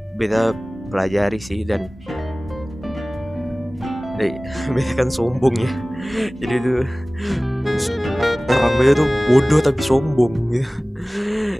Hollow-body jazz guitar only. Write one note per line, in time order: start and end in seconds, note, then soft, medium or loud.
0.32 2.07 G2 soft
0.32 2.08 F3 soft
0.32 2.09 C4 soft
0.37 2.09 D4 soft
2.08 3.80 G2 soft
2.08 2.94 D#3 soft
2.08 2.96 A#3 soft
2.08 2.96 D4 soft
2.95 3.82 D#3 soft
2.95 3.83 A#3 soft
2.95 3.84 D4 soft
3.81 5.52 G2 soft
3.81 4.53 F3 soft
3.81 4.55 C4 soft
3.86 4.57 D4 soft
4.55 5.56 F3 soft
4.55 5.57 C4 soft
4.55 5.58 D4 soft
5.54 6.42 G2 soft
5.54 6.43 F3 soft
5.61 6.45 C4 soft
5.61 6.47 D4 soft
6.44 7.31 G3 soft
6.44 7.32 B3 soft
6.44 7.33 F4 soft
6.49 7.33 G#4 soft
8.04 8.59 D#3 medium
8.04 8.59 A#3 medium
8.04 8.60 D4 medium
9.78 10.33 G3 soft
9.78 10.33 C#4 medium
9.78 10.33 E4 medium